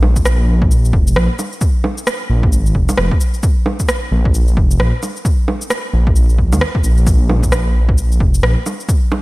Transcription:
0.00 0.47 A#1 medium
0.00 low bongo medium
0.16 kick medium
0.16 shaker medium
0.25 cross-stick loud
0.25 shaker medium
0.48 0.92 A#1 loud
0.62 kick loud
0.71 shaker medium
0.85 shaker soft
0.93 1.14 F1 medium
0.93 kick loud
1.07 shaker medium
1.16 1.29 A#1 loud
1.16 cross-stick loud
1.39 low bongo soft
1.39 shaker medium
1.53 shaker soft
1.61 kick loud
1.61 shaker medium
1.84 low bongo medium
1.98 shaker medium
2.07 cross-stick loud
2.07 shaker medium
2.30 2.53 A#1 medium
2.43 kick loud
2.52 2.73 G#1 medium
2.52 shaker medium
2.66 shaker soft
2.75 2.88 F1 medium
2.75 kick medium
2.89 low bongo soft
2.89 shaker medium
2.98 3.11 F1 medium
2.98 cross-stick loud
3.11 kick loud
3.21 shaker soft
3.34 shaker soft
3.43 kick loud
3.43 shaker medium
3.66 low bongo medium
3.80 kick medium
3.80 shaker medium
3.89 cross-stick loud
3.89 shaker medium
4.12 4.56 A#1 medium
4.25 kick loud
4.34 shaker soft
4.48 shaker soft
4.57 4.78 F1 medium
4.57 kick loud
4.71 shaker soft
4.80 4.92 A#1 loud
4.80 cross-stick loud
5.03 low bongo soft
5.03 shaker medium
5.16 shaker soft
5.25 kick loud
5.25 shaker medium
5.48 low bongo medium
5.62 shaker medium
5.70 cross-stick loud
5.70 shaker medium
5.93 6.15 A#1 loud
6.07 kick loud
6.16 6.53 A#1 loud
6.16 shaker soft
6.29 shaker soft
6.38 kick medium
6.52 6.60 D#2 medium
6.52 low bongo medium
6.52 shaker soft
6.61 cross-stick loud
6.75 kick loud
6.83 7.73 A#1 loud
6.83 shaker medium
6.98 shaker soft
7.07 kick loud
7.07 shaker medium
7.29 low bongo medium
7.43 kick medium
7.43 shaker medium
7.52 cross-stick loud
7.52 shaker medium
7.75 8.19 A#1 loud
7.89 kick loud
7.98 shaker medium
8.12 shaker soft
8.20 8.42 F1 medium
8.20 kick medium
8.34 shaker medium
8.43 8.56 A#1 loud
8.43 cross-stick loud
8.66 low bongo soft
8.66 shaker medium
8.80 shaker soft
8.89 kick loud
8.89 shaker medium
9.12 low bongo medium

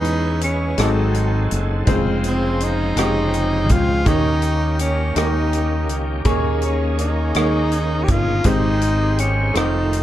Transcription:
0.00 0.74 E2 medium
0.00 0.74 E3 soft
0.00 0.78 E3 soft
0.00 0.68 G#3 medium
0.00 0.68 B3 medium
0.00 0.78 B3 soft
0.00 0.68 C#4 medium
0.00 0.78 C#4 soft
0.00 0.42 D#4 medium
0.00 0.68 G#4 medium
0.00 0.81 G#4 medium
0.00 0.69 B4 medium
0.05 closed hi-hat soft
0.41 0.83 C#4 medium
0.41 closed hi-hat medium
0.77 1.47 G#1 medium
0.77 1.83 G#2 soft
0.77 1.88 F#3 medium
0.77 1.78 G#3 medium
0.77 1.88 G#3 medium
0.77 0.84 A3 soft
0.77 1.87 C4 soft
0.77 1.78 D#4 soft
0.77 1.62 D#4 medium
0.77 1.78 F#4 soft
0.77 1.87 A4 soft
0.77 1.79 A4 medium
0.77 cross-stick medium
0.77 closed hi-hat medium
0.84 1.81 C4 soft
1.14 closed hi-hat soft
1.51 1.85 F#1 medium
1.51 closed hi-hat medium
1.86 2.93 F1 medium
1.86 4.02 C#3 medium
1.86 2.88 C#3 medium
1.86 4.02 F3 medium
1.86 2.87 G#3 medium
1.86 2.87 C4 medium
1.86 2.88 F4 medium
1.86 1.93 G4 soft
1.86 4.02 C5 medium
1.86 2.88 C5 medium
1.86 kick medium
1.86 closed hi-hat medium
1.93 4.05 G#3 medium
2.24 2.65 C4 medium
2.24 closed hi-hat soft
2.61 3.74 D#4 medium
2.61 closed hi-hat medium
2.96 3.70 F1 medium
2.96 3.97 G#3 medium
2.96 3.97 C4 soft
2.96 3.97 C#4 soft
2.96 3.97 F4 soft
2.96 3.98 G4 medium
2.96 cross-stick medium
2.96 closed hi-hat medium
3.34 closed hi-hat soft
3.69 4.03 C#2 medium
3.69 4.09 F4 medium
3.69 kick medium
3.69 closed hi-hat medium
4.05 5.12 D#2 medium
4.05 5.12 D#3 medium
4.05 6.22 D#3 soft
4.05 5.06 A#3 medium
4.05 6.22 A#3 soft
4.05 5.06 C#4 medium
4.05 6.22 C#4 soft
4.05 5.07 D#4 medium
4.05 4.80 D#4 medium
4.05 4.13 F#4 soft
4.05 5.07 G4 medium
4.05 5.07 C#5 medium
4.05 kick medium
4.05 closed hi-hat medium
4.14 6.26 G4 medium
4.42 closed hi-hat soft
4.79 5.18 C#4 medium
4.79 closed hi-hat medium
5.16 5.89 D#2 medium
5.16 6.16 A#3 medium
5.16 6.17 C#4 soft
5.16 5.99 D#4 medium
5.16 6.17 D#4 soft
5.16 6.17 G4 soft
5.16 6.17 D#5 medium
5.16 cross-stick medium
5.16 closed hi-hat medium
5.53 closed hi-hat soft
5.89 6.23 C#2 medium
5.89 closed hi-hat medium
6.25 7.31 D#2 medium
6.25 7.32 D#3 medium
6.25 8.42 D#3 medium
6.25 7.26 A#3 medium
6.25 8.43 A#3 soft
6.25 7.26 C#4 medium
6.25 8.43 C#4 medium
6.25 7.26 D#4 medium
6.25 7.27 G#4 medium
6.25 8.42 G#4 medium
6.25 7.27 C#5 medium
6.25 kick medium
6.25 closed hi-hat medium
6.62 6.98 C#4 medium
6.62 closed hi-hat soft
6.99 8.05 D#4 medium
6.99 closed hi-hat medium
7.35 8.05 D#2 medium
7.35 8.36 A#3 soft
7.35 8.36 C#4 soft
7.35 8.36 D#4 soft
7.35 8.36 G#4 soft
7.35 8.36 C#5 medium
7.35 cross-stick medium
7.35 closed hi-hat medium
7.72 closed hi-hat soft
8.04 8.12 G4 medium
8.08 8.42 G1 medium
8.08 8.48 F4 medium
8.08 kick medium
8.08 closed hi-hat medium
8.44 9.51 G#1 medium
8.44 9.51 G#2 medium
8.44 9.55 D#3 soft
8.44 9.55 G#3 soft
8.44 9.46 G#3 medium
8.44 9.46 C4 medium
8.44 9.46 D#4 medium
8.44 9.21 D#4 medium
8.44 8.52 F#4 soft
8.44 9.46 G4 medium
8.44 9.55 C5 soft
8.44 9.46 C5 medium
8.44 kick medium
8.44 closed hi-hat medium
8.51 9.58 G4 medium
8.82 closed hi-hat soft
9.19 9.56 C#4 medium
9.19 closed hi-hat medium
9.53 10.03 F1 medium
9.53 10.03 D#3 soft
9.53 10.03 A3 soft
9.53 10.03 C4 soft
9.53 10.03 D#4 soft
9.53 10.03 D#4 medium
9.53 9.62 E4 soft
9.53 10.03 F4 soft
9.53 10.03 C5 medium
9.53 cross-stick medium
9.53 closed hi-hat medium
9.63 10.03 F4 medium
9.93 closed hi-hat soft

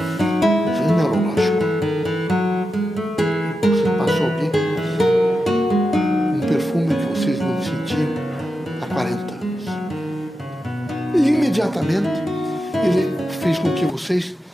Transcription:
0.00 0.19 E3 medium
0.00 0.18 C#4 medium
0.19 0.41 F#3 medium
0.19 0.43 D#4 medium
0.42 0.65 G#3 medium
0.42 1.34 E4 loud
0.67 0.89 B3 medium
0.89 1.13 A3 medium
1.13 1.37 G#3 medium
1.37 1.60 F#3 medium
1.37 2.91 A4 loud
1.61 1.81 E3 medium
1.82 2.04 D#3 medium
2.05 2.27 E3 medium
2.30 2.61 F#3 medium
2.73 2.95 G#3 medium
2.96 3.17 A3 medium
3.18 3.50 E3 medium
3.18 3.61 G#4 loud
3.63 3.84 G#3 medium
3.63 4.06 A#4 loud
3.85 4.06 F#3 medium
4.07 4.41 E3 medium
4.07 4.51 B4 loud
4.53 4.75 D#3 medium
4.53 4.97 G#4 loud
4.77 4.98 E3 medium
5.00 5.33 F#3 medium
5.00 5.44 A#4 loud
5.46 5.69 A#3 medium
5.46 5.91 F#4 medium
5.70 5.92 G#3 medium
5.93 6.29 F#3 medium
5.93 6.39 D#4 medium
6.42 6.78 A#3 medium
6.42 6.89 C#4 medium
6.90 7.14 B3 medium
6.90 7.87 C#4 medium
7.15 7.39 G#3 soft
7.40 7.64 F#3 medium
7.66 7.90 E3 medium
7.90 8.15 D#3 medium
7.90 9.86 B3 medium
8.16 8.40 C#3 medium
8.39 8.64 D#3 soft
8.66 8.90 E3 soft
8.90 9.26 F#3 medium
9.41 9.65 G#3 soft
9.67 9.90 F#3 soft
9.90 10.26 D#3 medium
10.39 10.63 C#3 soft
10.65 10.87 B2 soft
10.89 11.64 B2 soft
10.89 12.71 B3 soft
10.89 11.34 D#4 medium
11.35 11.80 C#4 medium
11.81 12.56 D#3 soft
11.81 12.05 D#4 medium
12.04 12.26 E4 medium
12.27 12.72 F#4 medium
12.74 13.48 C#3 soft
12.74 13.90 A#3 soft
12.74 12.97 E4 medium
12.98 13.18 D#4 medium
13.19 13.43 C#4 medium
13.42 13.64 E4 medium
13.65 13.88 C#4 soft
13.65 13.89 F#4 medium

